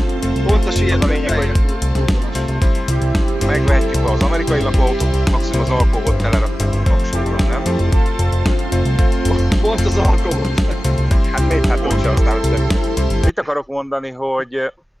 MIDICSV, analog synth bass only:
0, 0, Header, 1, 2, 480
1, 0, Start_track
1, 0, Key_signature, -1, "major"
1, 0, Tempo, 530973
1, 446, Time_signature, 4, 2, 24, 8
1, 12018, End_track
2, 0, Start_track
2, 0, Title_t, "Analog synth bass"
2, 0, Program_c, 0, 38
2, 205, Note_on_c, 0, 29, 95
2, 302, Note_off_c, 0, 29, 0
2, 325, Note_on_c, 0, 36, 80
2, 422, Note_off_c, 0, 36, 0
2, 685, Note_on_c, 0, 29, 89
2, 782, Note_off_c, 0, 29, 0
2, 805, Note_on_c, 0, 29, 81
2, 902, Note_off_c, 0, 29, 0
2, 1165, Note_on_c, 0, 29, 95
2, 1262, Note_off_c, 0, 29, 0
2, 1285, Note_on_c, 0, 29, 83
2, 1382, Note_off_c, 0, 29, 0
2, 1644, Note_on_c, 0, 36, 93
2, 1742, Note_off_c, 0, 36, 0
2, 1765, Note_on_c, 0, 36, 82
2, 1862, Note_off_c, 0, 36, 0
2, 2124, Note_on_c, 0, 36, 93
2, 2222, Note_off_c, 0, 36, 0
2, 2244, Note_on_c, 0, 36, 83
2, 2342, Note_off_c, 0, 36, 0
2, 2604, Note_on_c, 0, 36, 88
2, 2702, Note_off_c, 0, 36, 0
2, 2725, Note_on_c, 0, 36, 84
2, 2823, Note_off_c, 0, 36, 0
2, 3085, Note_on_c, 0, 31, 96
2, 3182, Note_off_c, 0, 31, 0
2, 3204, Note_on_c, 0, 36, 81
2, 3302, Note_off_c, 0, 36, 0
2, 3564, Note_on_c, 0, 36, 94
2, 3662, Note_off_c, 0, 36, 0
2, 3685, Note_on_c, 0, 36, 82
2, 3783, Note_off_c, 0, 36, 0
2, 4045, Note_on_c, 0, 36, 92
2, 4142, Note_off_c, 0, 36, 0
2, 4165, Note_on_c, 0, 31, 79
2, 4262, Note_off_c, 0, 31, 0
2, 4525, Note_on_c, 0, 36, 90
2, 4623, Note_off_c, 0, 36, 0
2, 4645, Note_on_c, 0, 36, 79
2, 4743, Note_off_c, 0, 36, 0
2, 5005, Note_on_c, 0, 36, 94
2, 5103, Note_off_c, 0, 36, 0
2, 5125, Note_on_c, 0, 36, 82
2, 5222, Note_off_c, 0, 36, 0
2, 5485, Note_on_c, 0, 31, 92
2, 5582, Note_off_c, 0, 31, 0
2, 5604, Note_on_c, 0, 31, 83
2, 5702, Note_off_c, 0, 31, 0
2, 5964, Note_on_c, 0, 31, 97
2, 6062, Note_off_c, 0, 31, 0
2, 6083, Note_on_c, 0, 31, 81
2, 6182, Note_off_c, 0, 31, 0
2, 6444, Note_on_c, 0, 29, 91
2, 6542, Note_off_c, 0, 29, 0
2, 6563, Note_on_c, 0, 29, 82
2, 6662, Note_off_c, 0, 29, 0
2, 6924, Note_on_c, 0, 41, 93
2, 7022, Note_off_c, 0, 41, 0
2, 7044, Note_on_c, 0, 29, 82
2, 7142, Note_off_c, 0, 29, 0
2, 7404, Note_on_c, 0, 29, 91
2, 7502, Note_off_c, 0, 29, 0
2, 7525, Note_on_c, 0, 29, 82
2, 7622, Note_off_c, 0, 29, 0
2, 7884, Note_on_c, 0, 29, 93
2, 7982, Note_off_c, 0, 29, 0
2, 8004, Note_on_c, 0, 36, 80
2, 8102, Note_off_c, 0, 36, 0
2, 8365, Note_on_c, 0, 29, 89
2, 8462, Note_off_c, 0, 29, 0
2, 8485, Note_on_c, 0, 29, 82
2, 8583, Note_off_c, 0, 29, 0
2, 8844, Note_on_c, 0, 29, 96
2, 8942, Note_off_c, 0, 29, 0
2, 8964, Note_on_c, 0, 29, 84
2, 9062, Note_off_c, 0, 29, 0
2, 9324, Note_on_c, 0, 36, 92
2, 9422, Note_off_c, 0, 36, 0
2, 9444, Note_on_c, 0, 36, 80
2, 9542, Note_off_c, 0, 36, 0
2, 9805, Note_on_c, 0, 36, 93
2, 9903, Note_off_c, 0, 36, 0
2, 9926, Note_on_c, 0, 36, 80
2, 10023, Note_off_c, 0, 36, 0
2, 10286, Note_on_c, 0, 36, 91
2, 10383, Note_off_c, 0, 36, 0
2, 10405, Note_on_c, 0, 36, 83
2, 10503, Note_off_c, 0, 36, 0
2, 10765, Note_on_c, 0, 31, 95
2, 10863, Note_off_c, 0, 31, 0
2, 10886, Note_on_c, 0, 36, 86
2, 10983, Note_off_c, 0, 36, 0
2, 11245, Note_on_c, 0, 36, 93
2, 11343, Note_off_c, 0, 36, 0
2, 11365, Note_on_c, 0, 36, 82
2, 11462, Note_off_c, 0, 36, 0
2, 11726, Note_on_c, 0, 36, 95
2, 11823, Note_off_c, 0, 36, 0
2, 11845, Note_on_c, 0, 31, 82
2, 11943, Note_off_c, 0, 31, 0
2, 12018, End_track
0, 0, End_of_file